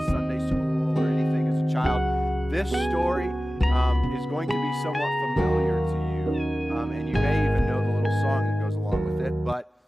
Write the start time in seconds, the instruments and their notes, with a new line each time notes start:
Already playing: steel-string acoustic guitar D#2 F#4, felt piano F#3 C4 D#4 G#4, pedal steel guitar D#5
0.08 upright bass D#2, steel-string acoustic guitar C4
0.51 upright bass D#3, felt piano C4
0.96 steel-string acoustic guitar C4 D#4 F#4, felt piano G#4
1.84 upright bass C#2, steel-string acoustic guitar C#3, felt piano F#3 G#4, pedal steel guitar F#5
2.71 felt piano B3 F#4 G#4, pedal steel guitar G#5
3.15 felt piano F#4
3.60 upright bass C#2, steel-string acoustic guitar B3, pedal steel guitar B5
4.03 upright bass C#3, felt piano B3
4.48 steel-string acoustic guitar B3 G#4, felt piano G#4, pedal steel guitar B5
4.95 pedal steel guitar A#5
5.36 steel-string acoustic guitar D#2 D#3 A#3 C#4 F#4, upright bass D#2, felt piano F#3 A#4
6.26 felt piano C#4 D#4 A#4
6.41 pedal steel guitar G#5
6.70 felt piano D#4
7.14 upright bass G#1, steel-string acoustic guitar G#2 D#3 B3 D#4 A#4, felt piano G#3, pedal steel guitar G#5
7.58 upright bass G#2, felt piano B3
8.03 felt piano A#4, pedal steel guitar G#5
8.91 steel-string acoustic guitar D#2, upright bass D#2, felt piano F#3 A#4